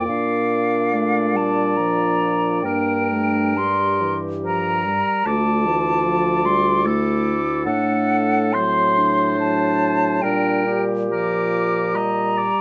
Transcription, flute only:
0.08 1.38 F5 medium
1.36 1.78 A5 medium
1.77 2.62 A#5 medium
2.62 3.58 G5 medium
3.57 4.18 C6 medium
4.45 5.27 A#5 medium
5.25 6.47 A5 medium
6.45 6.87 C6 medium
6.85 7.64 D6 medium
7.65 8.54 F#5 medium
8.53 9.39 C6 medium
9.40 10.23 A5 medium
10.22 10.83 G5 medium
11.12 11.97 D6 medium
11.95 12.61 A#5 medium

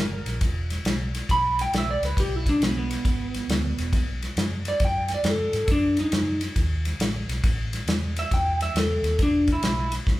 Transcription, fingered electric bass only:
0.00 0.20 G1 medium
0.25 0.38 A#1 medium
0.41 0.77 E1 medium
0.84 1.20 B1 medium
1.29 1.64 B1 medium
1.72 1.96 B1 medium
2.01 2.13 C#2 medium
2.17 2.52 B1 medium
2.60 2.96 B1 medium
3.05 3.40 G#1 medium
3.48 3.71 D2 medium
3.77 3.93 E1 medium
3.93 4.28 B1 medium
4.36 4.72 F#2 medium
4.80 5.15 F#2 medium
5.23 5.47 F#2 medium
5.53 5.65 G#2 medium
5.68 6.03 F#2 medium
6.12 6.47 F#2 medium
6.56 6.91 D#2 medium
6.99 7.23 A1 medium
7.27 7.40 B1 medium
7.44 7.79 A1 medium
7.87 8.22 E2 medium
8.31 8.67 E2 medium
8.74 8.98 E2 medium
9.03 9.15 D#2 medium
9.19 9.54 E1 medium
9.62 9.98 B1 medium
10.07 10.20 G#1 medium

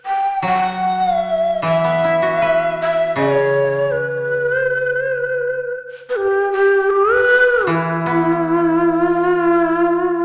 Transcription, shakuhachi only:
0.06 0.42 G5 medium
0.47 1.06 F#5 medium
1.06 1.20 F5 medium
1.20 1.61 E5 medium
1.64 2.75 E5 medium
2.81 3.16 E5 medium
3.17 3.93 C#5 medium
3.92 4.58 B4 medium
4.58 4.76 C5 medium
4.76 4.95 B4 medium
4.95 5.13 C5 medium
5.13 5.78 B4 medium
6.09 6.18 B4 medium
6.16 6.52 G4 medium
6.53 6.91 G4 medium
6.91 7.16 G4 medium
7.16 7.69 B4 medium
7.67 9.07 E4 medium
9.07 9.45 F4 medium
9.45 9.86 E4 medium
9.86 10.24 F4 medium

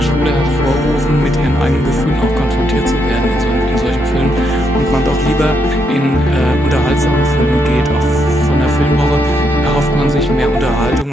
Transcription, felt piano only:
0.00 0.09 D3 medium
0.00 0.21 F3 loud
0.00 0.34 A#3 medium
0.00 0.47 C4 medium
0.09 0.20 D3 medium
0.21 0.33 F3 medium
0.34 0.46 A#3 medium
0.47 0.58 C4 medium
0.59 0.71 D3 medium
0.72 0.79 F3 medium
0.84 0.96 A#3 medium
0.97 1.04 C4 medium
1.10 1.21 D3 medium
1.22 1.29 F3 medium
1.35 1.42 A#3 medium
1.47 1.59 F3 medium
1.60 1.72 A#3 medium
1.73 1.83 F3 medium
1.85 1.97 F3 medium
1.98 2.09 C4 medium
2.10 2.22 F3 medium
2.22 2.34 A3 medium
2.35 2.47 C4 medium
2.47 2.59 F4 medium
2.60 2.72 F3 medium
2.72 2.80 A3 medium
2.85 2.97 C4 medium
2.98 3.05 F4 medium
3.11 3.23 F3 medium
3.24 3.31 A3 medium
3.36 3.43 C4 medium
3.49 3.56 F4 medium
3.61 3.73 F3 medium
3.74 3.86 A3 medium
3.87 3.98 C4 medium
3.99 4.11 F4 medium
4.12 4.24 F3 medium
4.24 4.31 A3 medium
4.37 4.49 C4 medium
4.50 4.57 F4 medium
4.62 4.74 F3 medium
4.75 4.82 A3 medium
4.87 4.94 C4 medium
5.00 5.07 F4 medium
5.12 5.24 F3 medium
5.26 5.37 A3 medium
5.38 5.50 C4 medium
5.51 5.63 F4 medium
5.64 5.75 F3 loud
5.76 5.83 A3 medium
5.88 6.00 C4 medium
6.01 6.08 F4 medium
6.14 6.26 D3 medium
6.26 6.33 F3 loud
6.39 6.46 A3 medium
6.51 6.58 D4 medium
6.64 6.76 D3 medium
6.77 6.88 F3 medium
6.89 7.01 A3 medium
7.01 7.13 D4 medium
7.14 7.26 D3 medium
7.27 7.34 F3 medium
7.40 7.51 A3 medium
7.52 7.59 D4 medium
7.65 7.77 D3 medium
7.78 7.85 F3 medium
7.90 7.97 A3 medium
8.02 8.10 D4 medium
8.15 8.27 D3 medium
8.28 8.40 F3 medium
8.40 8.52 A3 medium
8.53 8.65 D4 medium
8.66 8.78 D3 medium
8.79 8.85 F3 medium
8.91 9.03 A3 medium
9.04 9.11 D4 medium
9.17 9.28 D3 medium
9.29 9.36 F3 medium
9.42 9.49 A3 medium
9.54 9.61 D4 medium
9.67 9.78 D3 medium
9.79 9.91 F3 medium
9.92 10.04 A3 medium
10.04 10.16 D4 medium
10.17 10.29 F3 medium
10.29 10.41 A3 loud
10.42 10.54 C4 medium
10.54 10.66 F4 medium
10.67 10.79 F3 medium
10.80 10.87 A3 medium
10.92 11.02 C4 medium

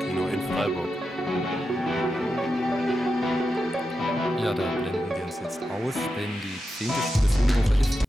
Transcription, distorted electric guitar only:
0.50 0.58 F#3 medium
0.50 0.58 C#4 medium
0.50 0.58 F#4 medium
1.27 1.35 F#3 medium
1.27 1.35 C#4 medium
1.27 1.35 F#4 medium
1.44 1.52 F#3 medium
1.44 1.52 C#4 medium
1.44 1.52 F#4 medium
1.86 1.99 E3 medium
1.86 1.99 B3 medium
1.86 1.99 E4 loud
3.23 3.31 E3 medium
3.23 3.31 B3 medium
3.23 3.31 E4 medium
3.99 4.08 E3 medium
3.99 4.08 B3 medium
3.99 4.08 E4 medium
4.17 4.25 E3 medium
4.17 4.25 B3 medium
4.17 4.25 E4 medium
4.59 4.72 E3 medium
4.59 4.72 B3 medium
4.59 4.72 E4 loud
5.96 6.04 E3 medium
5.96 6.04 B3 medium
5.96 6.04 E4 loud
6.89 7.02 E3 medium
6.89 7.02 B3 medium
6.89 7.02 E4 medium

